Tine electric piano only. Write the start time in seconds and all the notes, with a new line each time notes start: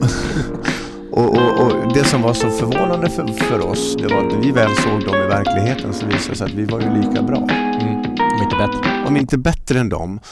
Already playing: G3 D4 F4 A#4
1.32 A3 E4
1.36 C5 G5
3.72 A#3 F4
3.77 C#4 G#4
6.78 G#3 D#4
6.82 B3 F#5
9.17 A3 E4